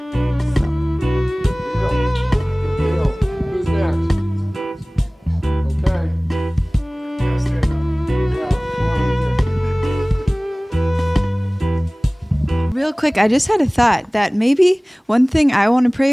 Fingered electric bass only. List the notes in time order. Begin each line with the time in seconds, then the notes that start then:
0.14 B1
0.58 D2
1.02 B1
1.74 A1
1.91 B1
2.34 F#1
2.79 D#2
3.67 E2
4.11 G2
5.26 E2
5.43 D2
5.87 E2
7.20 B1
7.64 D2
8.08 B1
8.80 A1
8.97 B1
9.40 F#1
10.73 E2
11.17 G2
11.62 E2
12.33 D2
12.50 E2